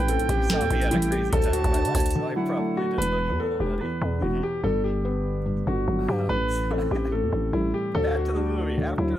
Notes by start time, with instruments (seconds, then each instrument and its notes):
Already playing: felt piano A2, flute G5
0.00 808-style bass A1
0.08 felt piano C4, grand piano A4, closed hi-hat
0.19 808-style bass B1, closed hi-hat
0.29 808-style bass A1, grand piano G4, kick, closed hi-hat
0.50 felt piano A2, grand piano A4, snare, closed hi-hat
0.61 808-style bass E2, closed hi-hat
0.70 808-style bass A1, felt piano E3, kick, closed hi-hat
0.81 closed hi-hat
0.91 string section C2 A2 E3, felt piano G3, grand piano E4, closed hi-hat
1.02 closed hi-hat
1.12 grand piano G4, closed hi-hat
1.32 808-style bass D2, felt piano D3, grand piano A4, flute A5, kick, closed hi-hat
1.44 closed hi-hat
1.53 grand piano F#4, closed hi-hat
1.64 808-style bass D2, kick, closed hi-hat
1.74 felt piano D4, closed hi-hat
1.85 808-style bass D3, closed hi-hat
1.95 808-style bass D2, kick, closed hi-hat, open hi-hat
2.00 closed hi-hat
2.06 closed hi-hat
2.11 closed hi-hat
2.15 felt piano D3
2.36 felt piano F#3, grand piano E4, flute F#5
2.57 felt piano A3
2.77 grand piano F#4
2.98 808-style bass E1, felt piano E2, grand piano B4, closed hi-hat
3.30 808-style bass E2
3.40 felt piano B3, grand piano A4
3.60 808-style bass E1, grand piano G4
3.81 felt piano E2, grand piano B4
4.02 808-style bass E2, felt piano B2
4.22 808-style bass E1, felt piano E3, grand piano F#4
4.43 grand piano G4
4.64 808-style bass G1, felt piano G2, grand piano A4
4.84 grand piano G4
5.05 felt piano B3
5.46 felt piano G2
5.67 808-style bass G1, felt piano D3, grand piano F#4
5.88 808-style bass G1, felt piano F#3
6.08 808-style bass G2, grand piano G4
6.29 808-style bass A1, felt piano A2, grand piano B4
6.70 felt piano C4, grand piano A4
6.91 808-style bass A1, grand piano G4
7.12 felt piano A2, grand piano A4
7.23 808-style bass E2
7.33 808-style bass A1, felt piano E3
7.53 808-style bass A1, felt piano G3, grand piano E4
7.74 grand piano G4
7.95 808-style bass D2, felt piano D3, grand piano A4
8.15 grand piano F#4
8.36 felt piano D4
8.78 felt piano D3
8.98 808-style bass D2, felt piano F#3, grand piano E4